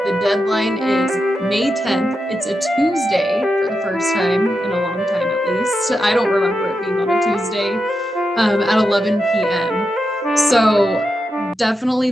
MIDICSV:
0, 0, Header, 1, 2, 480
1, 0, Start_track
1, 0, Tempo, 1073345
1, 349, Time_signature, 3, 2, 24, 8
1, 828, Tempo, 1034483
1, 2748, Tempo, 1083032
1, 3708, Tempo, 1047120
1, 5257, End_track
2, 0, Start_track
2, 0, Title_t, "Flute"
2, 0, Program_c, 0, 73
2, 0, Note_on_c, 0, 71, 69
2, 111, Note_on_c, 0, 67, 64
2, 118, Note_off_c, 0, 71, 0
2, 230, Note_on_c, 0, 64, 63
2, 237, Note_off_c, 0, 67, 0
2, 346, Note_off_c, 0, 64, 0
2, 349, Note_on_c, 0, 60, 85
2, 485, Note_on_c, 0, 67, 66
2, 492, Note_off_c, 0, 60, 0
2, 604, Note_on_c, 0, 74, 70
2, 610, Note_off_c, 0, 67, 0
2, 721, Note_on_c, 0, 76, 64
2, 728, Note_off_c, 0, 74, 0
2, 832, Note_off_c, 0, 76, 0
2, 835, Note_on_c, 0, 60, 65
2, 962, Note_on_c, 0, 76, 64
2, 969, Note_off_c, 0, 60, 0
2, 1081, Note_on_c, 0, 74, 68
2, 1088, Note_off_c, 0, 76, 0
2, 1199, Note_on_c, 0, 77, 72
2, 1206, Note_off_c, 0, 74, 0
2, 1314, Note_off_c, 0, 77, 0
2, 1319, Note_on_c, 0, 79, 85
2, 1440, Note_on_c, 0, 74, 76
2, 1447, Note_off_c, 0, 79, 0
2, 1557, Note_on_c, 0, 67, 74
2, 1564, Note_off_c, 0, 74, 0
2, 1675, Note_on_c, 0, 76, 65
2, 1682, Note_off_c, 0, 67, 0
2, 1784, Note_off_c, 0, 76, 0
2, 1786, Note_on_c, 0, 64, 83
2, 1914, Note_on_c, 0, 67, 72
2, 1921, Note_off_c, 0, 64, 0
2, 2035, Note_on_c, 0, 71, 73
2, 2042, Note_off_c, 0, 67, 0
2, 2155, Note_on_c, 0, 72, 71
2, 2162, Note_off_c, 0, 71, 0
2, 2266, Note_off_c, 0, 72, 0
2, 2269, Note_on_c, 0, 74, 76
2, 2381, Note_on_c, 0, 72, 67
2, 2388, Note_off_c, 0, 74, 0
2, 2504, Note_on_c, 0, 71, 66
2, 2511, Note_off_c, 0, 72, 0
2, 2625, Note_on_c, 0, 69, 67
2, 2632, Note_off_c, 0, 71, 0
2, 2739, Note_off_c, 0, 69, 0
2, 2742, Note_on_c, 0, 71, 76
2, 2861, Note_on_c, 0, 67, 73
2, 2868, Note_off_c, 0, 71, 0
2, 2978, Note_on_c, 0, 69, 69
2, 2984, Note_off_c, 0, 67, 0
2, 3098, Note_on_c, 0, 67, 70
2, 3104, Note_off_c, 0, 69, 0
2, 3219, Note_off_c, 0, 67, 0
2, 3222, Note_on_c, 0, 65, 93
2, 3345, Note_on_c, 0, 69, 71
2, 3352, Note_off_c, 0, 65, 0
2, 3466, Note_on_c, 0, 71, 67
2, 3473, Note_off_c, 0, 69, 0
2, 3588, Note_on_c, 0, 72, 74
2, 3595, Note_off_c, 0, 71, 0
2, 3696, Note_off_c, 0, 72, 0
2, 3699, Note_on_c, 0, 65, 74
2, 3814, Note_on_c, 0, 72, 67
2, 3821, Note_off_c, 0, 65, 0
2, 3941, Note_on_c, 0, 71, 70
2, 3948, Note_off_c, 0, 72, 0
2, 4054, Note_on_c, 0, 74, 72
2, 4061, Note_off_c, 0, 71, 0
2, 4170, Note_off_c, 0, 74, 0
2, 4173, Note_on_c, 0, 76, 84
2, 4290, Note_on_c, 0, 71, 75
2, 4297, Note_off_c, 0, 76, 0
2, 4413, Note_on_c, 0, 69, 77
2, 4420, Note_off_c, 0, 71, 0
2, 4535, Note_on_c, 0, 72, 69
2, 4542, Note_off_c, 0, 69, 0
2, 4655, Note_off_c, 0, 72, 0
2, 4658, Note_on_c, 0, 62, 93
2, 4784, Note_on_c, 0, 69, 72
2, 4791, Note_off_c, 0, 62, 0
2, 4908, Note_on_c, 0, 76, 72
2, 4915, Note_off_c, 0, 69, 0
2, 5029, Note_on_c, 0, 77, 64
2, 5036, Note_off_c, 0, 76, 0
2, 5147, Note_off_c, 0, 77, 0
2, 5149, Note_on_c, 0, 62, 63
2, 5257, Note_off_c, 0, 62, 0
2, 5257, End_track
0, 0, End_of_file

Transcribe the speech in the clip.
The deadline is May 10th. It's a Tuesday for the first time in a long time, at least. I don't remember it being on a Tuesday um, at 11 p.m. So definitely